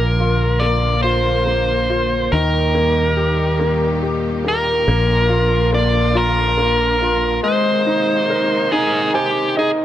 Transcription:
0.00 2.29 A#1 medium
0.00 2.30 D3 soft
0.00 0.34 F3 medium
0.00 2.31 F3 soft
0.00 0.34 A#3 medium
0.00 0.60 A#3 medium
0.00 2.31 A#3 soft
0.00 2.31 F4 soft
0.00 0.66 A#4 medium
0.00 2.31 A#4 medium
0.20 1.03 F4 soft
0.60 1.44 A#3 soft
0.60 1.02 D5 medium
1.03 1.89 F4 soft
1.03 2.36 C5 medium
1.46 2.29 A#3 soft
1.90 2.31 F4 soft
2.32 4.83 D#2 medium
2.32 7.39 A#2 medium
2.32 4.84 D#3 medium
2.32 4.85 D#3 medium
2.32 4.85 G3 medium
2.32 4.85 D#4 soft
2.32 4.85 G4 medium
2.32 3.98 A#4 medium
2.75 3.58 A#3 soft
3.17 4.01 G4 soft
3.60 4.43 A#3 soft
4.03 4.85 G4 soft
4.44 4.86 A#3 soft
4.44 5.70 A#4 medium
4.88 7.39 A#1 medium
4.88 7.41 D3 medium
4.88 7.41 F3 medium
4.88 5.71 A#3 medium
4.88 7.40 D4 medium
4.88 7.40 F4 medium
5.29 6.14 F4 soft
5.72 6.56 A#3 soft
5.72 6.17 D5 medium
6.15 7.00 F4 medium
6.15 7.40 A#4 medium
6.57 7.40 A#3 soft
7.02 7.42 F4 soft
7.43 9.85 C3 medium
7.43 9.85 D#3 medium
7.43 9.85 G#3 medium
7.43 9.85 A#3 medium
7.43 9.85 D#4 medium
7.43 9.10 C5 medium
7.86 8.71 D#4 medium
8.30 9.85 A#4 soft
8.72 9.55 D#4 medium
8.72 9.11 G#4 medium
9.14 9.54 G4 medium
9.14 9.85 C5 soft
9.14 9.53 G#5 medium
9.57 9.85 D#4 soft
9.57 9.70 G#4 medium
9.57 9.85 D#5 medium

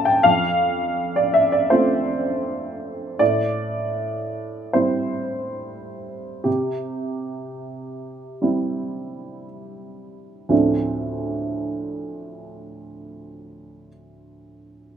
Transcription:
0.00 0.21 D2 medium
0.00 0.21 A3 soft
0.00 0.22 C4 soft
0.00 0.22 F4 soft
0.00 0.05 G5 medium
0.00 0.28 A5 medium
0.05 0.24 G5 medium
0.23 3.16 F2 soft
0.23 1.16 F5 medium
1.16 1.35 D5 medium
1.34 1.52 E5 medium
1.52 1.71 D5 medium
1.70 3.16 A3 soft
1.70 3.16 C4 soft
1.70 3.17 F4 soft
1.70 2.07 C5 medium
3.19 6.42 A2 soft
3.19 4.73 D5 medium
4.73 6.42 G3 soft
4.73 6.42 C4 soft
4.73 6.42 E4 soft
4.73 6.46 C5 medium
6.44 10.46 C3 soft
6.44 9.45 G4 soft
8.42 10.46 G3 soft
8.42 10.46 C4 soft
8.42 10.47 E4 soft
10.49 13.86 D2 soft
10.49 13.86 A2 soft
10.49 13.86 F3 soft
10.49 13.87 A3 soft
10.49 13.87 C4 soft
10.49 13.88 D4 soft

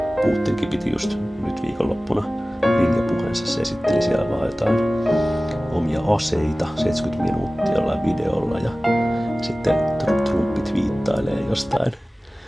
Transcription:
0.00 0.17 G#2 soft
0.00 0.23 D#3 soft
0.00 0.24 C4 soft
0.00 0.23 D#4 soft
0.00 0.19 G4 medium
0.00 0.23 G#4 medium
0.00 0.20 D#5 medium
0.00 0.23 F5 medium
0.17 2.16 C5 medium
0.23 2.60 G#2 medium
0.23 2.19 F4 medium
0.62 2.18 F3 soft
1.03 1.82 G#3 soft
1.43 2.22 C4 soft
1.83 2.61 G#3 soft
2.23 2.62 C4 medium
2.63 4.67 A#2 medium
2.63 3.82 F4 medium
2.63 3.89 C#5 medium
3.06 3.87 F3 soft
3.48 4.28 C#4 soft
3.84 4.64 G#4 medium
3.84 4.62 D#5 medium
3.89 5.06 F3 medium
4.29 5.07 C#4 soft
4.66 5.08 A#2 soft
4.66 5.05 F4 medium
4.66 5.05 C#5 medium
5.06 7.14 G#4 medium
5.06 6.76 D#5 medium
5.11 6.30 D#2 medium
5.51 6.31 C3 soft
5.91 6.32 D#3 soft
6.35 8.83 D#2 medium
6.78 8.42 A#2 soft
6.78 7.16 D#5 medium
7.20 8.03 D#3 soft
7.20 7.59 G5 soft
7.59 9.23 G3 soft
7.59 8.82 G4 medium
7.59 8.88 D#5 medium
8.04 9.63 D#3 soft
8.47 10.04 A#3 soft
8.84 10.04 A#2 medium
8.84 9.63 A#4 medium
8.84 9.62 F5 medium
9.28 10.05 D#4 soft
9.67 10.07 D#3 soft
9.67 10.05 G4 medium
9.67 10.04 D#5 medium
10.07 11.77 C#2 medium
10.07 11.77 F4 medium
10.07 11.77 C#5 medium
10.48 11.77 G#2 soft
10.89 11.71 C#3 soft
11.31 11.77 C#4 medium
11.73 11.77 C#3 medium
11.73 11.77 G#5 medium

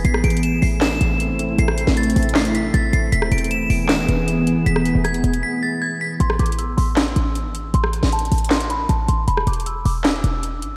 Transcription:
0.05 0.23 A1 loud
0.05 3.09 A3 medium
0.05 3.09 C4 medium
0.05 3.09 E4 loud
0.05 0.21 C7 loud
0.05 closed hi-hat medium
0.14 cross-stick loud
0.24 0.61 A1 loud
0.24 0.41 D7 medium
0.24 closed hi-hat medium
0.30 closed hi-hat medium
0.37 closed hi-hat medium
0.43 0.60 E7 medium
0.43 closed hi-hat medium
0.62 0.99 A1 loud
0.62 0.79 C7 medium
0.62 open hi-hat medium
0.81 1.54 E7 medium
0.81 snare loud
0.81 clap medium
0.81 closed hi-hat medium
1.01 1.31 A1 loud
1.01 closed hi-hat medium
1.20 closed hi-hat medium
1.30 1.46 G#1 loud
1.39 closed hi-hat medium
1.44 1.58 A1 medium
1.58 1.86 A1 loud
1.58 1.95 C7 medium
1.58 closed hi-hat medium
1.68 cross-stick loud
1.78 closed hi-hat medium
1.87 2.15 A1 loud
1.87 snare medium
1.97 2.33 A6 medium
1.97 closed hi-hat medium
2.03 closed hi-hat medium
2.10 closed hi-hat medium
2.16 2.72 A1 loud
2.16 closed hi-hat medium
2.16 open hi-hat medium
2.23 closed hi-hat medium
2.29 closed hi-hat medium
2.35 2.52 C7 medium
2.35 snare loud
2.35 clap medium
2.35 closed hi-hat soft
2.45 closed hi-hat medium
2.55 2.71 B6 medium
2.55 closed hi-hat medium
2.74 2.92 A1 loud
2.74 2.90 A6 medium
2.74 closed hi-hat medium
2.93 3.12 A1 loud
2.93 3.10 C7 medium
2.93 closed hi-hat medium
3.12 3.31 E1 loud
3.12 6.17 E3 medium
3.12 6.17 B3 medium
3.12 6.17 G#4 loud
3.12 3.29 B6 loud
3.12 closed hi-hat medium
3.22 cross-stick loud
3.32 3.69 E1 loud
3.32 3.48 D7 medium
3.32 closed hi-hat medium
3.38 closed hi-hat medium
3.44 closed hi-hat medium
3.51 3.67 E7 medium
3.51 closed hi-hat medium
3.70 4.07 E1 loud
3.70 3.87 D7 loud
3.70 open hi-hat medium
3.89 4.62 E7 loud
3.89 snare loud
3.89 clap medium
3.89 closed hi-hat medium
4.09 4.48 E1 loud
4.09 closed hi-hat medium
4.28 closed hi-hat medium
4.47 4.58 G#1 medium
4.47 closed hi-hat medium
4.57 4.66 E1 loud
4.66 4.94 E1 loud
4.66 5.02 B6 loud
4.66 closed hi-hat medium
4.76 cross-stick loud
4.85 closed hi-hat medium
4.95 5.23 E1 loud
5.04 5.41 G#6 medium
5.04 cross-stick medium
5.04 closed hi-hat medium
5.14 closed hi-hat medium
5.24 5.43 E1 loud
5.24 closed hi-hat medium
5.34 closed hi-hat medium
5.43 5.60 B6 medium
5.63 5.79 A6 medium
5.82 5.98 G#6 medium
6.01 6.17 B6 medium
6.20 6.39 A1 loud
6.20 6.37 C6 loud
6.20 closed hi-hat medium
6.30 cross-stick loud
6.39 6.76 A1 loud
6.39 6.56 D6 medium
6.39 closed hi-hat medium
6.46 closed hi-hat medium
6.52 closed hi-hat medium
6.59 6.75 E6 medium
6.59 closed hi-hat medium
6.77 7.15 A1 loud
6.77 6.94 C6 medium
6.77 open hi-hat medium
6.96 7.70 E6 medium
6.96 snare loud
6.96 clap medium
6.96 closed hi-hat medium
7.16 7.47 A1 loud
7.16 closed hi-hat medium
7.35 closed hi-hat medium
7.45 7.61 G#1 loud
7.55 closed hi-hat medium
7.59 7.73 A1 loud
7.74 8.02 A1 loud
7.74 8.10 C6 loud
7.74 closed hi-hat medium
7.84 cross-stick loud
7.93 closed hi-hat medium
8.03 8.30 A1 loud
8.03 snare medium
8.12 8.49 A5 medium
8.12 closed hi-hat medium
8.19 closed hi-hat medium
8.25 closed hi-hat medium
8.32 8.87 A1 loud
8.32 closed hi-hat medium
8.32 open hi-hat medium
8.38 closed hi-hat medium
8.44 closed hi-hat medium
8.50 8.67 C6 medium
8.50 snare loud
8.50 clap medium
8.50 closed hi-hat soft
8.60 closed hi-hat medium
8.70 8.87 B5 medium
8.70 closed hi-hat medium
8.89 9.08 A1 loud
8.89 9.06 A5 medium
8.89 closed hi-hat medium
9.08 9.27 A1 loud
9.08 9.25 C6 medium
9.08 closed hi-hat medium
9.28 9.46 E1 loud
9.28 9.44 B5 loud
9.28 closed hi-hat medium
9.37 cross-stick loud
9.47 9.84 E1 loud
9.47 9.64 D6 medium
9.47 closed hi-hat medium
9.53 closed hi-hat medium
9.60 closed hi-hat medium
9.66 9.83 E6 medium
9.66 closed hi-hat medium
9.85 10.22 E1 loud
9.85 10.02 D6 medium
9.85 open hi-hat medium
10.04 10.76 E6 medium
10.04 snare loud
10.04 clap medium
10.04 closed hi-hat medium
10.24 10.64 E1 loud
10.24 closed hi-hat medium
10.43 closed hi-hat medium
10.62 10.73 G#1 loud
10.62 closed hi-hat medium
10.72 10.76 E1 loud

